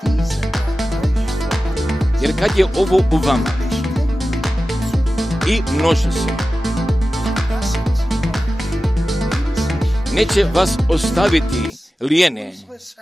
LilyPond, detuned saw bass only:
\new Staff \with { instrumentName = "Detuned saw bass" } { \clef bass \time 4/4 \key g \mixolydian \tempo 4 = 123 r8 g,,8 r8 g,,8 r8 g,,8 r8 d,8 | r8 g,,8 r8 g,,8 r8 g,,8 r8 d,8 | r8 a,,8 r8 a,,8 r8 a,,8 r8 e,8 | r8 a,,8 r8 a,,8 r8 a,,8 r8 a,,8 |
r8 g,,8 r8 g,,8 r8 g,,8 r8 d,8 | r8 g,,8 r8 g,,8 r8 g,,8 r8 d,8 | }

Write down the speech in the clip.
Jer kad je ovo u vama i množi se, neće vas ostaviti lijene,